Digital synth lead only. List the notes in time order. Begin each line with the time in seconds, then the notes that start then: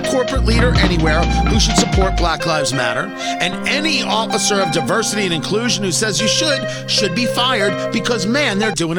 0.04 D#5
1.06 G5
1.30 G5
1.69 F5
2.40 C5
2.72 D#5
3.20 F5
4.30 G5
4.61 G5
4.76 G5
6.19 C5
6.51 D#5
6.98 C5
7.60 D#5
8.63 G5